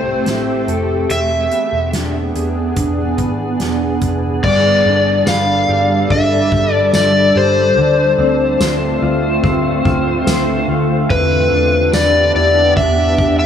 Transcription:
Already playing: picked electric bass C2, clean electric guitar A2 C4 E4 A4, ambient pad A3 C4 G4, electric slide guitar C5
0.26 picked electric bass A1, clean electric guitar E4, snare, closed hi-hat
0.68 picked electric bass F1, clean electric guitar A4, closed hi-hat
1.10 picked electric bass E1, clean electric guitar E3 G#4, ambient pad E3 B3 D4 G#4, electric slide guitar E5, closed hi-hat
1.51 clean electric guitar B3, closed hi-hat
1.73 picked electric bass E1
1.93 picked electric bass E1, clean electric guitar D4, snare, closed hi-hat
2.35 picked electric bass E2, clean electric guitar G#4, closed hi-hat
2.76 picked electric bass E1, clean electric guitar D4, kick, closed hi-hat
3.18 picked electric bass G#1, clean electric guitar B3, kick, closed hi-hat
3.60 picked electric bass E1, clean electric guitar D4, snare, closed hi-hat
4.02 picked electric bass F1, clean electric guitar G#4, kick, closed hi-hat
4.44 picked electric bass G1, ambient pad G3 D4 A4 D5, clean electric guitar G3, electric slide guitar D5, kick, crash
4.85 picked electric bass G1, clean electric guitar D4, ride
5.27 picked electric bass G1, clean electric guitar B4, electric slide guitar F5, snare, ride, tambourine
5.68 picked electric bass G1, clean electric guitar G4, ride
6.10 picked electric bass G1, clean electric guitar D4, electric slide guitar E5, kick, ride
6.52 picked electric bass G1, clean electric guitar G4, kick
6.74 electric slide guitar D5
6.93 picked electric bass G1, electric slide guitar D5, snare, ride, tambourine
7.35 picked electric bass G1, clean electric guitar G4, electric slide guitar C5, ride
7.77 picked electric bass D2, ambient pad D3 A3 C4 F4, clean electric guitar D3, ride
8.19 picked electric bass D2, clean electric guitar C4, ride
8.60 picked electric bass D2, clean electric guitar C5, snare, ride, tambourine
9.02 picked electric bass D2, clean electric guitar F4, ride
9.44 picked electric bass D2, clean electric guitar C4, kick, ride
9.85 picked electric bass D2, clean electric guitar F4, kick, ride
10.27 picked electric bass D2, clean electric guitar C5, snare, ride, tambourine
10.68 picked electric bass D2, clean electric guitar F4, ride
11.10 picked electric bass E2, ambient pad E3 B3 D4 G4, clean electric guitar E3, electric slide guitar B4, kick, ride
11.51 picked electric bass E2, clean electric guitar D4, ride
11.93 picked electric bass E2, clean electric guitar B4, electric slide guitar D5, snare, ride, tambourine
12.35 picked electric bass E2, clean electric guitar E4, electric slide guitar D5, ride
12.77 picked electric bass E2, clean electric guitar D4, electric slide guitar E5, kick, ride
13.18 picked electric bass E2, kick, ride
13.39 electric slide guitar F5

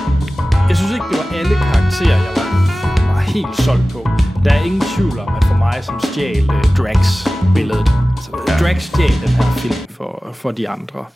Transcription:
0.07 fingered electric bass C#2, high conga
0.21 muted clean electric guitar stroke, open hi-hat, low conga
0.38 fingered electric bass E1, clean electric guitar A3 C#4 D#4 B4, closed hi-hat
0.52 fingered electric bass F#1, clean electric guitar A3 E4 G#4 B4, tenor saxophone C#4, kick, closed hi-hat, muted conga
0.68 muted clean electric guitar stroke, muted conga
0.82 muted clean electric guitar stroke, closed hi-hat
1.00 clean electric guitar A3 E4 G#4 C#5, tenor saxophone E4, muted fingered electric bass stroke
1.13 muted clean electric guitar stroke, snare, clap, closed hi-hat
1.30 muted clean electric guitar stroke, muted fingered electric bass stroke, high conga
1.44 fingered electric bass C#2, tenor saxophone F#4, closed hi-hat
1.60 clean electric guitar A3 E4 G#4 B4, low conga
1.73 fingered electric bass F#1, muted clean electric guitar stroke, kick, closed hi-hat, muted conga, high conga
1.91 tenor saxophone F#4, muted clean electric guitar stroke, muted conga
2.04 fingered electric bass F#2, clean electric guitar A3 E4 G#4 B4, kick, open hi-hat, high conga
2.23 muted clean electric guitar stroke
2.35 clean electric guitar A3 E4 G#4 B4, tenor saxophone E4, snare, clap, closed hi-hat, muted conga
2.52 fingered electric bass F#2, muted conga, high conga
2.66 tenor saxophone F#4, muted clean electric guitar stroke, closed hi-hat, low conga
2.83 fingered electric bass E1, clean electric guitar A3 E4 G#4 B4, closed hi-hat
2.97 fingered electric bass F#1, clean electric guitar A3 E4 G#4 B4, kick, closed hi-hat
3.13 muted clean electric guitar stroke
3.27 muted clean electric guitar stroke, closed hi-hat
3.44 clean electric guitar A3 E4 G#4 C#5, muted fingered electric bass stroke
3.58 fingered electric bass B1, muted clean electric guitar stroke, snare, clap, closed hi-hat
3.75 muted clean electric guitar stroke, muted conga, high conga
3.89 closed hi-hat
4.05 fingered electric bass A1, clean electric guitar A3 E4 G#4 B4, low conga
4.18 muted fingered electric bass stroke, kick, closed hi-hat, muted conga, high conga
4.35 fingered electric bass F#1, muted clean electric guitar stroke, muted conga
4.49 clean electric guitar A3 E4 G#4 B4, kick, open hi-hat, high conga
4.66 muted clean electric guitar stroke
4.80 clean electric guitar A3 E4 G#4 B4, muted fingered electric bass stroke, snare, clap, closed hi-hat
4.96 fingered electric bass A1, muted conga, high conga
5.10 muted clean electric guitar stroke, closed hi-hat, low conga
5.27 fingered electric bass E1, clean electric guitar A3 E4 G#4 B4
5.41 fingered electric bass F#1, clean electric guitar A3 E4 G#4 B4, kick, closed hi-hat
5.57 muted conga
5.72 muted clean electric guitar stroke, closed hi-hat
5.88 clean electric guitar A3 E4 G#4 C#5, muted fingered electric bass stroke
6.02 muted clean electric guitar stroke, snare, clap, closed hi-hat
6.18 muted clean electric guitar stroke, muted fingered electric bass stroke, closed hi-hat, muted conga, high conga
6.34 fingered electric bass C#2, closed hi-hat
6.49 clean electric guitar A3 E4 G#4 B4, low conga
6.63 fingered electric bass F#1, muted clean electric guitar stroke, kick, closed hi-hat, high conga
6.80 muted clean electric guitar stroke
6.95 fingered electric bass F#2, clean electric guitar A3 E4 G#4 B4, kick, open hi-hat, high conga
7.11 muted clean electric guitar stroke
7.25 clean electric guitar A3 E4 G#4 B4, snare, clap, closed hi-hat
7.41 fingered electric bass F#2, high conga
7.55 muted clean electric guitar stroke, closed hi-hat, low conga
7.71 fingered electric bass A1, clean electric guitar A3 E4 G#4 B4, closed hi-hat
7.86 fingered electric bass B1, clean electric guitar A3 C#4 D#4 B4, kick, closed hi-hat, low conga
8.02 muted clean electric guitar stroke, muted conga
8.17 muted clean electric guitar stroke, closed hi-hat
8.33 clean electric guitar A3 C#4 D#4 C#5, muted fingered electric bass stroke
8.47 fingered electric bass D#2, muted clean electric guitar stroke, snare, clap, closed hi-hat, muted conga
8.63 muted clean electric guitar stroke, closed hi-hat, high conga
8.79 open hi-hat
8.93 fingered electric bass C#2, clean electric guitar A3 C#4 D#4 B4, low conga
9.07 kick, snare, muted conga, high conga
9.25 fingered electric bass B1, muted clean electric guitar stroke, snare
9.39 clean electric guitar A3 C#4 D#4 B4, snare, high conga
9.56 snare
9.70 muted clean electric guitar stroke, muted fingered electric bass stroke, snare, muted conga

